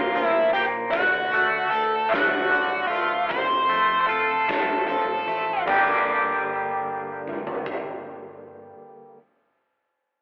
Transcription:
Already playing: A#1 A#2 A#3 F4
0.14 D2 F3, closed hi-hat
0.26 E4
0.53 A#1 A#3 G4, closed hi-hat
0.91 D2 D3 F#4, kick, closed hi-hat
1.32 D3 A3, closed hi-hat
1.70 D2 A4, closed hi-hat
2.09 D2 A3 F#4, closed hi-hat
2.14 snare
2.49 G2 D3, closed hi-hat
2.87 D2 A3 F4
2.92 closed hi-hat
3.29 F1 F2 C5, kick, closed hi-hat
3.69 F2 A3, closed hi-hat
4.01 C5
4.07 F1 F4 A4, closed hi-hat
4.48 F1 A3, kick, snare, closed hi-hat
4.88 A#1 F3 A4, closed hi-hat
5.28 A1 A3, closed hi-hat
5.66 G1 G2 D3 G3 A#3 D4, kick, crash
5.70 G4
7.27 mid tom
7.47 floor tom
7.66 kick

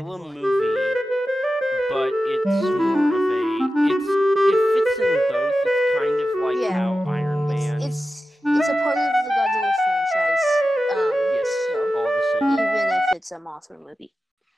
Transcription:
0.42 G4
0.59 A4
0.76 C5
0.95 B4
1.09 B4
1.27 C5
1.43 D5
1.61 C5
1.79 B4
1.94 G4
2.10 A4
2.45 G3
2.62 F#4
2.79 E4
2.95 D4
3.11 F#4
3.42 E4
3.59 C4
3.74 D4
3.90 F#4
4.06 G4
4.35 G4
4.52 A4
4.86 B4
5.00 B4
5.16 C#5
5.33 D5
5.50 C#5
5.65 B4
6.00 A4
6.34 F#4
6.70 F#3
7.05 D3
8.45 D4
8.61 E5
8.95 F#5
9.13 F#5
9.29 G5
9.46 A5
9.62 G5
9.78 F#5
10.11 E5
10.43 D5
10.61 C#5
10.77 B4
10.95 A4
11.11 C#5
11.43 B4
11.74 A4
12.06 D5
12.41 C#4
12.57 E5
12.91 F#5
13.07 F#5

